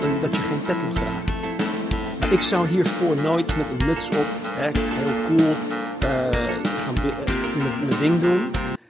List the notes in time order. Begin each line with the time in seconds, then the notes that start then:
Already playing: F3 A3 C4 E4 A4
0.01 A2 C4 E4 A4, closed hi-hat
0.17 muted clean electric guitar stroke
0.33 A2, muted clean electric guitar stroke, snare, closed hi-hat, tambourine
0.49 muted clean electric guitar stroke
0.65 A2, closed hi-hat
0.80 muted clean electric guitar stroke
0.96 A2 C4 E4 A4, kick, closed hi-hat
1.12 muted clean electric guitar stroke
1.28 A3, muted clean electric guitar stroke, kick, closed hi-hat
1.43 C4 E4 A4, closed hi-hat
1.59 A2 A3 C4 E4 A4, snare, closed hi-hat, tambourine
1.75 muted clean electric guitar stroke
1.91 A2, kick, open hi-hat
2.07 muted clean electric guitar stroke
2.22 A#2 A#3 D4 F4 A4, muted clean electric guitar stroke, kick, closed hi-hat
2.38 D4 F4 A4
2.54 D4 F4 A4, closed hi-hat
2.70 muted clean electric guitar stroke
2.86 A#2, muted clean electric guitar stroke, snare, closed hi-hat, tambourine
3.02 muted clean electric guitar stroke
3.17 A#2, closed hi-hat
3.33 muted clean electric guitar stroke
3.49 A#2 D4 F4 A4, kick, closed hi-hat
3.65 muted clean electric guitar stroke
3.80 A#3, muted clean electric guitar stroke, kick, closed hi-hat
3.96 D4 F4 A4
4.12 A#2, snare, closed hi-hat, tambourine
4.28 muted clean electric guitar stroke
4.44 A#2, closed hi-hat
4.60 muted clean electric guitar stroke
4.75 A#2 A#3 D4 F4 A4, muted clean electric guitar stroke, kick, closed hi-hat
4.91 D4 F4 A4
5.07 A#2 D4 F4 A4, closed hi-hat
5.23 muted clean electric guitar stroke
5.39 A#2, muted clean electric guitar stroke, snare, closed hi-hat, tambourine
5.55 muted clean electric guitar stroke
5.70 A#2, closed hi-hat
5.86 muted clean electric guitar stroke
6.02 A#2 D4 F4 A4, kick, closed hi-hat
6.18 muted clean electric guitar stroke
6.33 A#3, muted clean electric guitar stroke, kick, closed hi-hat
6.49 D4 F4 A4
6.65 A#2, snare, closed hi-hat, tambourine
6.81 muted clean electric guitar stroke
6.97 A#2, kick, closed hi-hat
7.12 muted clean electric guitar stroke
7.27 C3 G3 A#3 C4 F4 G4, muted clean electric guitar stroke, kick, closed hi-hat
7.44 C4 F4 A#4
7.60 C3 C4 F4 A#4, closed hi-hat
7.75 muted clean electric guitar stroke
7.91 C3, muted clean electric guitar stroke, snare, closed hi-hat, tambourine
8.07 muted clean electric guitar stroke
8.23 C3, closed hi-hat
8.39 muted clean electric guitar stroke
8.54 C3 C4 F4 A#4, kick, closed hi-hat
8.70 muted clean electric guitar stroke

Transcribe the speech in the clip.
een, dat je geen pet mag dragen. Nou, ik zou hiervoor nooit met een muts op, hè, heel cool, gaan mijn ding doen.